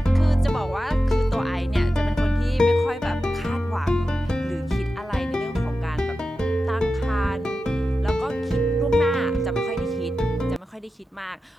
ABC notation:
X:1
M:5/4
L:1/8
Q:1/4=142
K:Fmix
V:1 name="Vibraphone"
z8 z2 | z8 z2 | z8 z2 | A8- A2 |
B8- B2 |]
V:2 name="Nylon-string guitar"
C2 A2 C A C2 F D | D2 B2 D G B,2 F D | C2 G2 C G B,2 G E | C2 A C2 G C2 A C |
C2 B C2 G C2 A C |]
V:3 name="Upright bass" clef=bass
F,,,2 C,, z F,,,2 C,,2 F,,,2 | F,,,2 F,, z F,,,2 F,,2 F,,,2 | E,,2 B,,, z E,,2 B,,,2 E,,2 | F,,2 C,,2 F,, z C,,2 F,,2 |
B,,,2 F,,2 B,,, z F,,2 B,,,2 |]